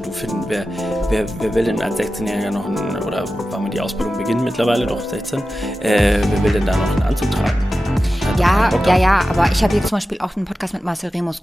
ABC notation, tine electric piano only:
X:1
M:4/4
L:1/16
Q:"Swing 16ths" 1/4=121
K:G
V:1 name="Tine electric piano"
z2 [=F,CEc] z2 [F,CEA] [F,CEA] [F,CEc] z4 z [F,CEG] z [G,B,^FA] | z2 [G,B,Af]3 [G,B,FA] [G,B,FA] [G,B,Af]8- [G,B,Af] | z2 [G,CEc] z2 [G,CEB] [G,CEB] [G,CEc] z4 z [G,CEA] z [G,CEB] | z2 [G,B,Af]3 [G,B,FA] [G,B,FA] [G,B,Af]6- [G,B,Af] z2 |
z2 [=F,CEc] z2 [F,CEA] [F,CEA] [F,CEc] z4 z [F,CEG] z [G,B,^FA] |]